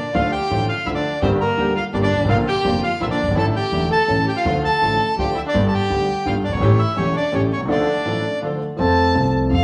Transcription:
Already playing: D4 D5
0.14 D2 D3 F3 A3 D4 F4 F5
0.31 G4 G5
0.50 A1 A2 D3 F3 A3 D4 F4
0.68 F4 F5
0.86 D2 D3 F3 A3 D4 E4 F4 E5
0.95 D4 D5
1.22 G1 G2 D3 G3 A#3 C4 D4 G4 C5
1.39 A#3 A#4
1.57 D2 D3 G3 A#3 D4 G4
1.75 F4 F5
1.92 G1 G2 D3 G3 A#3 D4 G4 D5
2.02 D4 D5
2.16 G1
2.20 G#1
2.24 A1
2.28 A#1 A#2 D3 F3 A#3 D4 F4 F5
2.47 G4 G5
2.64 F1 F2 D3 F3 A#3 D4 F4
2.82 F4 F5
3.00 A#1 A#2 D3 F3 A#3 D4 E4 F4 E5
3.10 D4 D5
3.23 F#1
3.27 G1 G#1
3.32 G#1 A1 A2 D3 E3 A3 E4
3.36 A1 A3 D4 E4 A4 A5
3.55 G4 G5
3.72 E1 E2 D3 E3 A3 D4 E4
3.90 A4 A5
4.08 A1 A2 C#3 E3 A3 C#4 E4
4.26 G4 G5
4.35 F4 F5
4.45 D2 D3 F3 A3 D4 F4
4.63 A4 A5
4.82 A1 A2 D3 F3 A3 D4 F4
5.18 D2 D3 F3 A3 D4 F4 G4 G5
5.35 E4 E5
5.45 D4 D5
5.54 G1 G2 D3 G3 B3 D4 G4
5.64 A4 A5
5.71 G4 G5
5.90 D2 D3 G3 B3 D4 G4
6.25 G1 G2 D3 G3 B3 D4 F4 G4 F5
6.44 D4 D5
6.48 F#1
6.52 G1 C#4 C#5
6.57 G#1 A1 E3 A3
6.61 A1 A2 A3 C#4 G4
6.79 E4 E5
6.96 E1 E2 E3 A3 C#4 G4 C#5
7.16 D4 D5
7.32 A1 A2 E3 A3 C#4 G4 C#5
7.52 B1 C#4 C#5
7.60 C2
7.65 C#2 D2 D3 F3 A3 D4 F4 A4
7.70 D4 D5
8.05 A1 A2 F3 A3 D4 F4 A4
8.42 D2 D3 F3 A3 D4 F4 A4
8.76 F2 F3 A3 C4 A5
8.81 A4
9.12 C2 C3 F3 A3 C4
9.17 A4
9.48 F2 F3 A3 C4 F5
9.53 A4

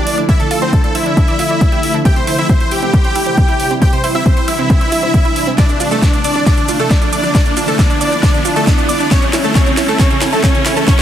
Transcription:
Already playing: D3 F3 A3 D4 E4 D5, riser
0.07 open hi-hat
0.18 D4, closed hi-hat
0.29 D4 E4 E5 E6, kick, closed hi-hat
0.40 D3 A4 A5, closed hi-hat
0.51 F4 A4 A5, open hi-hat
0.62 C4 D4 C5 C6, closed hi-hat
0.73 D4 A4 A5, kick, closed hi-hat
0.84 A4 D5 A5, closed hi-hat
0.95 E4 E5 E6, open hi-hat
1.06 D4, closed hi-hat
1.17 D4, kick, closed hi-hat
1.28 D5, closed hi-hat
1.39 F4, open hi-hat
1.50 D5, closed hi-hat
1.61 D4, kick, closed hi-hat
1.72 G4, closed hi-hat
1.83 open hi-hat
1.94 D4, closed hi-hat
2.05 C3 E3 G3 C4 E4 G4 G5 G6, kick, closed hi-hat
2.16 C3 C5 C6, closed hi-hat
2.27 E4 C5 C6, open hi-hat
2.38 C4 E4 E5 E6, closed hi-hat
2.49 C4 C5 C6, kick, closed hi-hat
2.60 C5 C6, closed hi-hat
2.71 G4 G5 G6, open hi-hat
2.82 C4, closed hi-hat
2.93 C4, kick, closed hi-hat
3.05 C5, closed hi-hat
3.15 E4, open hi-hat
3.26 C5, closed hi-hat
3.37 C4, kick, closed hi-hat
3.49 E4, closed hi-hat
3.60 open hi-hat
3.71 C4, closed hi-hat
3.82 C4 D4 G4 G5 G6, kick, closed hi-hat
3.93 C3 C5 C6, closed hi-hat
4.04 E4 C5 C6, open hi-hat
4.15 C4 E4 E5 E6, closed hi-hat
4.26 C4 C5 C6, kick, closed hi-hat
4.37 C5 C6, closed hi-hat
4.48 E4 E5 E6, open hi-hat
4.59 C4, closed hi-hat
4.70 C4, kick, closed hi-hat
4.81 C5, closed hi-hat
4.92 E4, open hi-hat
5.03 C5, closed hi-hat
5.14 C4, kick, closed hi-hat
5.25 E4, closed hi-hat
5.36 open hi-hat
5.47 C4, closed hi-hat
5.58 D3 F3 A3 D4 E4 D5 D6, kick, snare, closed hi-hat, shaker
5.69 D3 D4 D5, closed hi-hat, shaker
5.80 D4 F4 D5, open hi-hat, shaker
5.91 A3 D4 A4 A5, closed hi-hat, shaker
6.02 D4 D5, kick, snare, closed hi-hat, shaker
6.13 D4 D5, closed hi-hat, shaker
6.24 D4 D5 D6, open hi-hat, shaker
6.35 D4, closed hi-hat, shaker
6.46 D4 D5 D6, kick, snare, closed hi-hat, shaker
6.57 D3 D4 D5, closed hi-hat, shaker
6.68 D4 F4 D5, open hi-hat, shaker
6.80 A3 D4 A4 A5, closed hi-hat, shaker
6.90 D4 D5, kick, snare, closed hi-hat, shaker
7.02 D4 D5, closed hi-hat, shaker
7.13 D4 D5 D6, open hi-hat, shaker
7.24 D4, closed hi-hat, shaker
7.34 G3 D4 D5 D6, kick, snare, closed hi-hat, shaker
7.46 D3 D4 D5, closed hi-hat, shaker
7.57 D4 F4 D5, open hi-hat, shaker
7.68 A3 D4 A4 A5, closed hi-hat, shaker
7.79 D4 D5, kick, snare, closed hi-hat, shaker
7.90 D4 D5, closed hi-hat, shaker
8.01 D4 D5 D6, open hi-hat, shaker
8.12 D4, closed hi-hat, shaker
8.23 D4 D5 D6, kick, snare, closed hi-hat, shaker
8.34 D3 D4 D5, closed hi-hat, shaker
8.45 D4 F4 D5, open hi-hat, shaker
8.56 A3 D4 A4 A5, closed hi-hat, shaker
8.67 D4 D5, kick, snare, closed hi-hat, shaker
8.78 D4 D5, closed hi-hat, shaker
8.89 D4 D5 D6, open hi-hat, shaker
9.00 D4, closed hi-hat, shaker
9.11 C#3 E3 A3 C#4 C#5 C#6, kick, snare, closed hi-hat, shaker
9.22 C#3 C#4 C#5, closed hi-hat, shaker
9.33 C#4 E4 C#5, snare, open hi-hat, shaker
9.44 A3 C#4 A4 A5, closed hi-hat, shaker
9.55 C#4 C#5 C#6, kick, snare, closed hi-hat, shaker
9.66 C#3 C#4 C#5, closed hi-hat, shaker
9.77 C#4 E4 C#5, snare, open hi-hat, shaker
9.88 A3 C#4 A4 A5, closed hi-hat, shaker
9.99 C#4 C#5 C#6, kick, snare, closed hi-hat, shaker
10.10 C#3 C#4 C#5, closed hi-hat, shaker
10.21 C#4 E4 C#5, snare, open hi-hat, shaker
10.32 A3 C#4 A4 A5, closed hi-hat, shaker
10.43 C#4 C#5 C#6, kick, snare, closed hi-hat, shaker
10.54 C#3 C#4 C#5, closed hi-hat, shaker
10.66 C#4 E4 C#5, snare, open hi-hat, shaker
10.76 A3 C#4 A4 A5, closed hi-hat, shaker
10.87 C#4 C#5 C#6, kick, snare, closed hi-hat, shaker

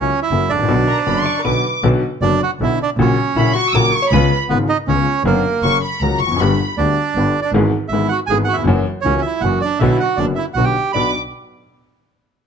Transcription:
Already playing: C#4 C#5
0.22 E4 E5
0.31 F#1 F#2 C#3 F#3 A#3 E4
0.49 G#1 A1 D4 D5
0.58 A1
0.63 A#1
0.68 B1 B2 D3 F#3 B3 F#4
0.88 A#4 A#5
0.99 B4 A#5
1.06 F#1 F#2 D3 F#3 B3 F#4 B5
1.19 C6
1.24 D5 C#6
1.39 A#4
1.44 B1 B2 D3 F#3 B3 F#4 B4 D6
1.83 B1 B2 D3 F#3 B3 F#4
2.21 F#1 F#2 D3 F#3 B3 D4 F#4 D5
2.42 F#4 F#5
2.59 B1 B2 D3 F#3 B3 E4 F#4 E5
2.82 D4 D5
2.96 A#1 A#2 C#3 F#3 A#3 C#4 F#4
3.01 C#5
3.35 A#1 A#2 C#3 F#3 A#3 E4 F#4 B5
3.54 F#4 C#6
3.70 A#1 D6 E6
3.74 A#1 A#2 C#3 F#3 A#3 F#4 A#4
3.93 C#6
4.02 C#5
4.10 C#2 C#3 G#3 B3 B4 B5
4.14 F4
4.49 G#1 G#2 C#3 G#3 B3 F4 B4
4.69 D#4 D#5
4.87 C#2 C#3 G#3 B3 C#4 F4 C#5
5.24 F#1 F#2 D3 F#3 A#3 B3 F#4 A#4
5.62 F#1 F#2 C#3 F#3 A#3 F#4 C#6
5.83 B5
6.00 C#2 C#3 F#3 A#3 F#4 A#5
6.19 F1 C#6
6.26 E2
6.31 F2
6.36 G1 F#2 B5
6.41 G1 G2 D3 G3 B3 G4
6.77 D2 D3 G3 B3 D4 G4 D5
7.15 G1 G2 D3 G3 B3 G4
7.42 D4 D5
7.52 G#1 G#2 E3 G#3 B3 G#4
7.88 G#1 E4 E5
7.92 G#1 G#2 E3 G#3 B3 G#4
8.08 F#4 F#5
8.27 G#1 G#2 G#4 G#5
8.31 G#1 E3 G#3 B3 G#4
8.44 F#4 F#5
8.53 D#2 E4 E5
8.58 E2
8.64 F#1 F2 F#2 E3 A#3 C#4
8.68 F#3 F#4
9.01 C#2 C#3 E3 C#4 C#5
9.06 C#2 A#3 C#4 F#4
9.22 E5
9.26 E4
9.41 F#1 F#2 E3 F#3 A#3 C#4 F#4 F#5
9.45 F#4
9.61 D4 D5
9.79 B1 B2 D3 F#3 B3 F#4 E5
9.83 E4
10.00 F#4 F#5
10.17 F#1 F#2 D3 F#3 B3 D4 F#4 D5
10.35 E4 E5
10.54 B1 B2 D3 F#3 B3 F#4 F#5
10.58 B1 F#4
10.64 G4 G5
10.92 B1 B3 D4 F#4 D5 B5 D6

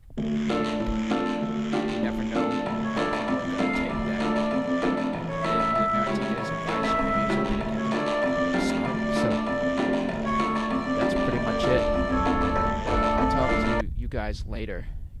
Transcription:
0.17 D2, high conga, long guiro
0.49 D4 F4 A4, high conga, short guiro
0.65 short guiro
0.80 A2, high conga, long guiro
1.10 F2 D4 F4 A4, high conga, short guiro
1.26 short guiro
1.41 D2, high conga, long guiro
1.73 D4 F4 G4, high conga, short guiro
1.88 short guiro
2.03 A2, high conga, long guiro
2.34 F2 D4 F4 A4, high conga, short guiro
2.51 short guiro
2.66 D2, bombo low, bombo rim, high conga, high timbale, long guiro
2.84 C#5
2.96 D4 F4 A4 D5, bombo rim, high conga, high timbale, short guiro
3.13 bombo rim, high timbale, short guiro
3.28 F2 D5, bombo low, bombo rim, high conga, high timbale, long guiro
3.43 F2
3.58 F2 D4 F4 A4 F5, bombo rim, high conga, high timbale, low timbale, short guiro
3.73 bombo rim, high timbale, short guiro
3.89 D2 D5, bombo low, bombo rim, high conga, high timbale, long guiro
4.20 D4 F4 A4, bombo rim, high conga, high timbale, short guiro
4.36 D5, bombo rim, high timbale, short guiro
4.51 F2, bombo low, bombo rim, high conga, high timbale, long guiro
4.67 F2
4.82 F2 D4 F4 A4, bombo low, bombo rim, high conga, high timbale, low timbale, short guiro
4.97 bombo rim, high timbale, short guiro
5.13 A1, bombo low, bombo rim, high conga, high timbale, long guiro
5.29 C#5
5.42 C#4 E4 A4 E5, bombo rim, high conga, high timbale, short guiro
5.60 bombo rim, high timbale, short guiro
5.73 C#2 E5, bombo low, bombo rim, high conga, high timbale, long guiro
5.90 C#2
6.06 C#2 C#4 E4 G4 C#5, bombo rim, high conga, high timbale, low timbale, short guiro
6.22 bombo rim, high timbale, short guiro
6.36 A1 C#5, bombo low, bombo rim, high conga, high timbale, long guiro
6.67 C#4 E4 A4, bombo rim, high conga, high timbale, short guiro
6.83 E5, bombo rim, high timbale, short guiro
6.97 C#2, bombo low, bombo rim, high conga, high timbale, long guiro
7.14 C#2, low timbale
7.29 C#2 C#4 E4 G4, bombo rim, high conga, low timbale, short guiro
7.45 bombo rim, low timbale, short guiro
7.61 D2, bombo low, bombo rim, high conga, high timbale, long guiro
7.77 C#5
7.91 D4 F4 A4 D5, bombo rim, high conga, high timbale, short guiro
8.06 bombo rim, high timbale, short guiro
8.22 F2 D5, bombo low, bombo rim, high conga, high timbale, long guiro
8.37 F2
8.53 F2 D4 F4 G4 F5, bombo rim, high conga, high timbale, low timbale, short guiro
8.69 bombo rim, high timbale, short guiro
8.84 D2 D5, bombo low, bombo rim, high conga, high timbale, long guiro
9.15 D4 F4 A4, bombo rim, high conga, high timbale, short guiro
9.31 D5, bombo rim, high timbale, short guiro
9.46 F2, bombo low, bombo rim, high conga, high timbale, long guiro
9.62 F2
9.78 F2 D4 F4 G4, bombo low, bombo rim, high conga, high timbale, short guiro
9.93 bombo rim, high timbale, short guiro
10.09 D2, bombo low, bombo rim, high conga, high timbale, long guiro
10.25 C#5
10.40 D4 F4 A4, bombo rim, high conga, high timbale, short guiro
10.55 D5, bombo rim, high timbale, short guiro
10.70 F2 D5, bombo low, bombo rim, high conga, high timbale, long guiro
10.87 F2
11.00 F2 D4 F4 G4, bombo rim, high conga, high timbale, low timbale, short guiro
11.16 bombo rim, high timbale, short guiro
11.31 D2, bombo low, bombo rim, high conga, high timbale, long guiro
11.47 high timbale
11.63 D4 F4 A4, bombo rim, high conga, low timbale, short guiro
11.78 bombo rim, short guiro
11.94 F2, bombo low, bombo rim, high conga, low timbale, long guiro
12.10 F2 A4 C#5, low timbale
12.25 F2 D4 F4 A4 F5, bombo rim, high conga, low timbale, short guiro
12.41 A4 D5, bombo rim, low timbale, short guiro
12.56 D2, bombo low, bombo rim, cowbell, high conga, long guiro
12.87 D4 F4 A4 D5, bombo rim, high conga, short guiro
13.03 bombo rim, short guiro
13.18 F2 A4 D5, bombo low, bombo rim, cowbell, high conga, long guiro
13.35 D5 F5
13.48 A2 D4 F4 A4, bombo rim, high conga, low timbale, short guiro
13.64 A#4 D5, bombo rim, short guiro

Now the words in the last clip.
and you never know how people are gonna take that. It, they might take it as advice, or maybe it was a way to get them uh, started. So um, that's pretty much it, and uh, I'll talk to you guys later.